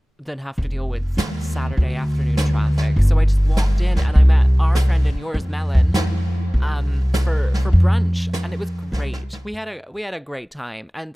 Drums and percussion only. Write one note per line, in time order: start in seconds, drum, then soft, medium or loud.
0.58 brush sweep soft
0.58 kick soft
1.18 snare medium
1.18 hi-hat pedal medium
1.78 brush sweep medium
1.78 kick soft
2.37 snare medium
2.37 hi-hat pedal medium
2.78 snare soft
2.97 brush sweep soft
2.97 kick soft
3.57 snare medium
3.57 hi-hat pedal medium
3.97 snare soft
4.16 brush sweep soft
4.16 kick soft
4.75 snare medium
4.75 hi-hat pedal medium
5.35 brush sweep soft
5.35 kick soft
5.75 kick medium
5.94 snare medium
5.94 hi-hat pedal medium
6.54 brush sweep soft
6.54 kick soft
7.14 snare medium
7.14 hi-hat pedal medium
7.54 snare soft
7.73 brush sweep soft
7.73 kick soft
8.33 snare medium
8.33 hi-hat pedal medium
8.93 snare soft
9.13 snare soft
9.33 snare medium
9.53 snare soft
9.53 hi-hat pedal medium
9.93 kick medium
9.93 crash medium